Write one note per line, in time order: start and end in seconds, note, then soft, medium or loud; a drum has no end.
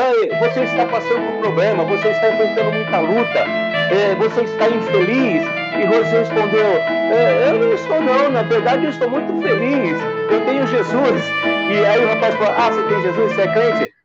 0.30 0.65 E2 medium
0.30 0.47 E5 medium
0.30 darbuka dum medium
0.45 0.52 D5 soft
0.45 darbuka tek soft
0.51 0.63 C5 medium
0.58 0.81 E3 medium
0.58 0.81 G#3 soft
0.58 0.81 B3 medium
0.58 0.81 E4 medium
0.58 0.78 D5 medium
0.58 darbuka tek medium
0.76 0.93 C5 medium
0.88 1.22 B1 medium
0.88 1.03 B4 medium
0.88 darbuka tek medium
1.04 1.17 B4 medium
1.15 1.38 E3 medium
1.15 1.38 G#3 medium
1.15 1.38 B3 medium
1.15 1.38 E4 medium
1.15 darbuka tek medium
1.21 1.49 A4 medium
1.31 darbuka tek soft
1.45 1.80 E2 medium
1.45 1.63 B4 medium
1.45 darbuka dum medium
1.60 1.89 C5 medium
1.60 darbuka tek soft
1.72 1.95 E3 medium
1.72 1.95 G#3 medium
1.72 1.95 B3 soft
1.72 1.95 E4 medium
1.72 darbuka tek medium
1.88 2.03 D5 medium
2.01 2.37 B1 medium
2.01 2.59 E5 medium
2.01 darbuka tek medium
2.30 2.52 E3 medium
2.30 2.53 G#3 medium
2.30 2.53 B3 medium
2.30 2.53 E4 medium
2.30 darbuka tek medium
2.46 darbuka tek soft
2.58 2.94 D2 medium
2.58 2.74 C5 medium
2.58 darbuka dum medium
2.72 3.05 D5 medium
2.72 darbuka tek soft
2.87 3.09 F3 medium
2.87 3.10 A3 medium
2.87 3.10 D4 soft
2.87 3.10 F4 medium
2.87 darbuka tek medium
3.04 3.20 E5 medium
3.17 3.52 A1 medium
3.17 3.32 D5 medium
3.17 darbuka tek medium
3.31 3.47 F5 medium
3.44 3.66 F3 medium
3.44 3.66 A3 medium
3.44 3.66 D4 medium
3.44 3.67 F4 medium
3.44 3.70 E5 medium
3.44 darbuka tek medium
3.71 3.91 D5 loud
3.71 3.75 E5 medium
3.71 darbuka dum loud
3.75 3.92 D2 medium
3.88 4.05 C5 medium
3.88 darbuka tek soft
4.02 4.28 A1 medium
4.02 4.24 F3 medium
4.02 4.24 A3 soft
4.02 4.24 D4 soft
4.02 4.25 F4 medium
4.02 4.29 B4 medium
4.02 darbuka tek medium
4.30 4.57 G#1 medium
4.30 4.88 A4 medium
4.30 darbuka tek medium
4.59 4.86 F1 medium
4.59 4.81 F3 medium
4.59 4.81 A3 medium
4.59 4.81 D4 medium
4.59 4.82 F4 medium
4.59 darbuka tek medium
4.74 darbuka tek soft
4.87 5.22 E2 medium
4.87 5.02 C5 loud
4.87 darbuka dum loud
5.00 5.30 D5 medium
5.00 darbuka tek soft
5.17 5.38 E3 medium
5.17 5.38 G#3 medium
5.17 5.38 B3 medium
5.17 5.39 E4 medium
5.17 darbuka tek medium
5.28 5.44 E5 medium
5.43 5.80 B1 medium
5.43 5.58 D5 medium
5.43 darbuka tek medium
5.56 5.73 F5 medium
5.72 5.94 E3 medium
5.72 5.95 G#3 medium
5.72 5.95 B3 medium
5.72 5.95 E4 medium
5.72 6.00 E5 medium
5.72 darbuka tek medium
5.89 darbuka tek soft
6.00 6.37 E2 medium
6.00 6.17 E5 medium
6.00 darbuka dum medium
6.15 6.33 C5 medium
6.29 6.51 E3 medium
6.29 6.51 G#3 soft
6.29 6.51 B3 medium
6.29 6.52 E4 medium
6.29 6.59 D5 medium
6.29 darbuka tek medium
6.57 6.93 B1 medium
6.57 7.13 E5 medium
6.57 darbuka tek medium
6.87 7.08 E3 medium
6.87 7.09 G#3 medium
6.87 7.09 B3 medium
6.87 7.09 E4 medium
6.87 darbuka tek medium
7.01 darbuka tek soft
7.14 7.50 A1 medium
7.14 7.31 E5 medium
7.14 darbuka dum medium
7.29 7.58 D5 medium
7.29 darbuka tek soft
7.43 7.65 E3 medium
7.43 7.65 A3 medium
7.43 7.66 C4 soft
7.43 7.66 E4 medium
7.43 darbuka tek medium
7.57 7.87 C5 medium
7.72 8.08 E2 medium
7.72 darbuka tek medium
7.85 7.99 B4 medium
7.99 8.22 E3 medium
7.99 8.22 A3 medium
7.99 8.22 C4 medium
7.99 8.22 E4 medium
7.99 8.16 B4 medium
7.99 darbuka tek medium
8.15 8.23 B4 medium
8.15 8.20 C5 medium
8.15 darbuka tek soft
8.21 8.30 C5 medium
8.28 8.64 E1 medium
8.28 9.14 G#4 medium
8.28 darbuka dum loud
8.44 darbuka tek soft
8.58 8.80 E3 medium
8.58 8.80 G#3 medium
8.58 8.80 B3 soft
8.58 8.81 E4 medium
8.58 darbuka tek medium
8.87 9.21 B1 medium
8.87 darbuka tek medium
9.02 darbuka tek soft
9.14 9.36 E3 medium
9.14 9.36 G#3 medium
9.14 9.37 B3 medium
9.14 9.37 E4 medium
9.14 darbuka tek medium
9.41 9.78 E2 medium
9.41 9.60 D5 medium
9.41 darbuka dum medium
9.46 9.58 D5 medium
9.58 9.87 C5 medium
9.72 9.93 E3 medium
9.72 9.94 G#3 soft
9.72 9.94 B3 soft
9.72 9.94 E4 medium
9.72 darbuka tek medium
9.85 10.01 B4 medium
9.99 10.35 B1 loud
9.99 10.14 A4 medium
9.99 darbuka tek medium
10.15 10.33 A4 medium
10.15 10.29 A4 medium
10.29 10.51 E3 medium
10.29 10.51 G#3 medium
10.29 10.51 B3 medium
10.29 10.52 E4 medium
10.29 10.59 G#4 medium
10.29 10.61 G#4 medium
10.29 darbuka tek medium
10.43 darbuka tek soft
10.57 10.92 E2 medium
10.57 10.73 A4 medium
10.57 10.74 A4 medium
10.57 darbuka dum medium
10.72 11.01 B4 medium
10.72 11.02 B4 medium
10.72 darbuka tek soft
10.85 11.08 E3 medium
10.85 11.08 G#3 medium
10.85 11.09 B3 soft
10.85 darbuka tek medium
10.89 11.09 E4 medium
11.02 11.14 C5 medium
11.02 11.15 C5 medium
11.14 11.49 A1 loud
11.14 11.75 D5 medium
11.14 11.69 D5 medium
11.14 darbuka tek medium
11.43 11.64 E3 medium
11.43 11.65 G#3 medium
11.43 11.65 B3 medium
11.43 11.65 E4 medium
11.43 darbuka tek medium
11.57 darbuka tek soft
11.71 12.07 D2 medium
11.71 11.92 E5 medium
11.71 11.87 E5 medium
11.71 darbuka dum medium
11.87 12.17 D5 medium
11.87 12.21 D5 medium
11.87 darbuka tek soft
12.00 12.22 F3 medium
12.00 12.22 A3 medium
12.00 12.22 D4 soft
12.00 12.23 F4 medium
12.00 darbuka tek medium
12.18 12.30 C5 medium
12.18 12.36 C5 medium
12.30 12.64 A1 loud
12.30 12.44 B4 medium
12.30 darbuka tek medium
12.35 12.46 B4 medium
12.47 12.62 B4 medium
12.47 12.58 B4 medium
12.56 12.78 F3 medium
12.56 12.78 A3 medium
12.56 12.79 D4 medium
12.56 12.79 F4 medium
12.56 12.90 A4 medium
12.56 darbuka tek medium
12.61 12.87 A4 medium
12.72 darbuka tek soft
12.86 13.20 D2 medium
12.86 13.05 B4 loud
12.86 13.02 B4 medium
12.86 darbuka dum medium
13.00 13.32 C5 medium
13.00 darbuka tek soft
13.05 13.31 C5 medium
13.15 13.36 F3 soft
13.15 13.36 A3 medium
13.15 13.36 D4 soft
13.15 13.37 F4 medium
13.15 darbuka tek medium
13.29 13.44 D5 medium
13.29 13.45 D5 medium
13.29 darbuka dum medium
13.44 13.78 D2 medium
13.44 13.85 E5 medium
13.44 darbuka dum medium
13.56 darbuka dum medium
13.71 13.85 F3 medium
13.71 13.85 A3 medium
13.71 13.85 D4 medium
13.71 13.85 F4 medium
13.71 darbuka tek medium